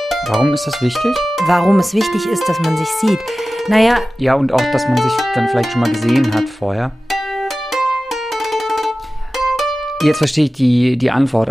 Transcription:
Already playing: D5
0.11 F5
0.26 D#5
0.34 D5
0.73 F5
0.95 D#5
1.16 D5
1.38 C5
2.01 F4
2.41 C5
2.64 A4
3.08 C5
3.28 A#4
3.38 A#4
3.46 A#4
3.52 A#4
3.59 A#4
3.65 A#4
3.73 A#4
3.82 A#4
3.90 A#4
3.96 A#4
4.58 D4
4.97 A4
5.18 G4
5.63 F4
5.85 D#4
5.94 D#4
6.02 D#4
6.09 D#4
6.16 D#4
6.24 D#4
6.32 D#4
6.37 D#4
7.10 G4
7.50 D5
7.72 C5
8.11 A#4
8.32 A4
8.40 A4
8.44 A4
8.52 A4
8.60 A4
8.70 A4
8.78 A4
8.83 A4
9.34 C5
9.59 D5
10.00 D#5
10.13 D#5

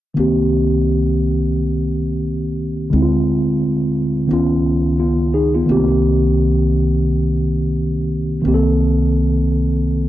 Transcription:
0.14 C2 D#3 A#3 C4
0.20 G4
2.90 D2 D3 G#3 C4
2.96 E4
3.02 F4
4.27 C#2 D#3 B3
4.31 C#4 F4
5.00 B3 F4
5.34 D#4 G#4
5.55 B3 F4
5.66 C2 D#3 A#3 C4
5.72 G4
8.42 C2 D#3 A#3 C4
8.48 G4
8.54 A4

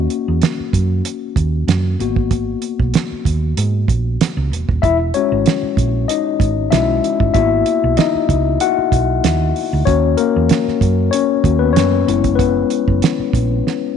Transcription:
Already playing: A#3 C#4 F#4
0.10 closed hi-hat
0.28 E2
0.42 snare, closed hi-hat
0.60 muted fingered electric bass stroke
0.73 F#2, kick, closed hi-hat
1.05 closed hi-hat
1.36 D#2, kick, closed hi-hat
1.68 F#2, snare, closed hi-hat
1.99 G#1 A#3 B3 F#4, closed hi-hat
2.16 kick
2.31 kick, closed hi-hat
2.62 closed hi-hat
2.80 B1, kick
2.94 snare, closed hi-hat
3.12 muted fingered electric bass stroke
3.25 D#2, kick, closed hi-hat
3.57 G#2, closed hi-hat
3.88 A#1, kick, closed hi-hat
4.21 snare, closed hi-hat
4.37 C#2
4.51 E1, closed hi-hat
4.69 D#1, kick
4.82 E1 E4 E5, kick, closed hi-hat
5.14 G#3 C#4 F#4 C#5, closed hi-hat
5.32 G#1
5.46 snare, closed hi-hat
5.63 muted fingered electric bass stroke
5.77 A#1, kick, closed hi-hat
6.08 D#4 D#5, closed hi-hat
6.40 G#1, kick, closed hi-hat
6.71 B1 G#3 C#4 E4 F#4 E5, snare, closed hi-hat
7.04 closed hi-hat
7.20 G1, kick
7.34 G#1 A#3 B3 E4 F#4 E5, kick, closed hi-hat
7.66 closed hi-hat
7.84 B1
7.97 D#4 D#5, snare, closed hi-hat
8.15 muted fingered electric bass stroke
8.29 C#2, kick, closed hi-hat
8.60 F#4 F#5, closed hi-hat
8.78 muted fingered electric bass stroke
8.92 B1, kick, closed hi-hat
9.24 D#2, snare, closed hi-hat
9.56 open hi-hat
9.73 D2
9.85 D#2 A#3 C#4 F#4 C#5, kick, closed hi-hat
10.17 A#3 A#4, closed hi-hat
10.36 E2
10.49 snare, closed hi-hat
10.68 muted fingered electric bass stroke, snare
10.81 F#2, kick, closed hi-hat
11.11 C#4 C#5, closed hi-hat
11.44 D#2 A#3 C#4 F#4, kick, closed hi-hat
11.59 B3 B4
11.73 F#2 C#4 C#5, closed hi-hat
11.77 snare
12.07 F#1 G#3 B3 E4, closed hi-hat
12.24 kick, closed hi-hat
12.35 B3 B4, kick
12.39 closed hi-hat
12.70 closed hi-hat
12.88 F#1, kick
13.02 snare, closed hi-hat
13.19 muted fingered electric bass stroke
13.33 A#1, kick, closed hi-hat
13.67 snare

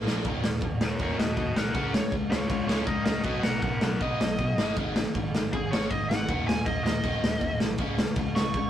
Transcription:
0.06 A#1 A#2 F3 A#3, snare
0.24 D#1 D#2 A#2 D#3, kick, crash
0.44 D#1 D#2 A#2, snare
0.61 D#1 D#2 A#2, kick, crash
0.81 D#1 D#2 A#2 A#4 C#5, snare
0.99 D#1 D#2 A#2 D#3 A#4 C#5, kick, crash
1.18 D#1 D#2 A#2 F#4 D#5, snare
1.37 D#2 A#2 F#4 D#5, kick, crash
1.56 C2 D#2 A#2 A#4 F#5, snare
1.74 C#2 C#3 G#3 C#4 A#4 F#5, kick, crash
1.94 C#3 G#3 C#5, snare
2.12 C#2 C#3 G#3, kick, crash
2.30 C#2 C#3 G#3 F4 C#5, snare
2.50 C#2 C#3 G#3 F4 C#5, kick, crash
2.68 C#2 C#3 G#3 C#4 F4 C#5, snare
2.86 C#2 C#3 G#3 A#4 D#5, kick, crash
3.05 C#2 C#3 G#3 A#4 D#5, snare
3.23 B1 B2 F#3 B3 F#4 D#5, kick, crash
3.42 B1 B2 A#4 F#5, snare
3.47 F#3
3.62 B1 B2 F#3 A#4 F#5, kick, crash
3.81 B1 B2 F#3 A#4 F#5, snare
4.01 B1 B2 F#3 B3 D#5, kick, crash
4.21 B1 B2 F#3, snare
4.38 B2 F#3, kick, crash
4.57 G#1 G#2 D#3 G#3, snare
4.76 G#1 G#2 D#3, kick, crash
4.80 G#3
4.96 G#2 D#3, snare
5.15 G#1 G#2 D#3, kick, crash
5.34 G#1 G#2 D#3, snare
5.53 G#1 G#2 D#3 G#4, kick, crash
5.71 G#1 G#2 D#3 G#3 C#5, snare
5.90 G#1 G#2 D#3 D#5, kick, crash
6.09 G#1 G#2 D#3 F#5, snare
6.29 D#1 D#2 A#2 D#3, kick, crash
6.48 D#1 D#2 A#2 G#5, snare
6.66 D#1 D#2 A#2 D#5, kick, crash
6.84 D#1 D#2 A#2 D#5, snare
7.04 D#1 D#2 A#2 D#3, kick, crash
7.22 D#1 D#2 A#2, snare
7.41 D#2 A#2, kick, crash
7.60 B1 D#2 A#2, snare
7.78 C#2 C#3 G#3 C#4, kick, crash
7.98 C#3 G#3, snare
8.16 C#2 C#3 G#3, kick, crash
8.35 C#2 C#3 G#3 C#6, snare
8.54 C#2 C#3 G#3, kick, crash

